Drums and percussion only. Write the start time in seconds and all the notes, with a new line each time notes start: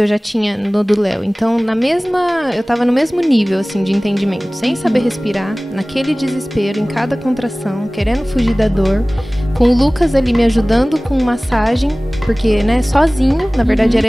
0.65 closed hi-hat
0.88 closed hi-hat
1.12 closed hi-hat
1.35 closed hi-hat
1.58 closed hi-hat
1.82 closed hi-hat
2.05 closed hi-hat
2.29 closed hi-hat
2.52 closed hi-hat
2.76 closed hi-hat
2.99 closed hi-hat
3.23 closed hi-hat
3.46 closed hi-hat
3.70 closed hi-hat
3.93 closed hi-hat
4.17 closed hi-hat
4.41 closed hi-hat
4.64 closed hi-hat
4.87 closed hi-hat
5.11 closed hi-hat
5.34 closed hi-hat
5.57 closed hi-hat
5.81 closed hi-hat
6.04 closed hi-hat
6.28 closed hi-hat
6.51 closed hi-hat
6.74 closed hi-hat
6.98 closed hi-hat
8.00 kick
8.15 closed hi-hat
8.39 closed hi-hat
8.48 cross-stick
8.62 closed hi-hat
8.85 closed hi-hat
9.09 closed hi-hat
9.18 kick, low woodblock
9.32 closed hi-hat
9.55 kick, closed hi-hat, low woodblock
9.65 cross-stick
9.79 closed hi-hat, low woodblock
9.88 kick
10.02 closed hi-hat
10.26 kick, closed hi-hat
10.35 cross-stick
10.49 closed hi-hat
10.58 low woodblock
10.72 closed hi-hat
10.96 closed hi-hat
11.05 kick, low woodblock
11.20 closed hi-hat
11.43 kick, closed hi-hat
11.52 cross-stick, low woodblock
11.66 closed hi-hat
11.75 kick
11.90 closed hi-hat
12.13 closed hi-hat
12.22 cross-stick
12.37 closed hi-hat
12.60 closed hi-hat
12.84 closed hi-hat
12.93 kick, low woodblock
13.07 closed hi-hat
13.30 kick, closed hi-hat, low woodblock
13.39 cross-stick
13.54 closed hi-hat, low woodblock
13.63 kick
13.77 closed hi-hat
14.01 kick, closed hi-hat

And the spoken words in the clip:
eu já tinha no do Léo. Então, na mesma, eu estava no mesmo nível assim de entendimento, sem saber respirar, naquele desespero, em cada contração, querendo fugir da dor, com o Lucas ali me ajudando com massagem, porque, né, sozinho, na verdade era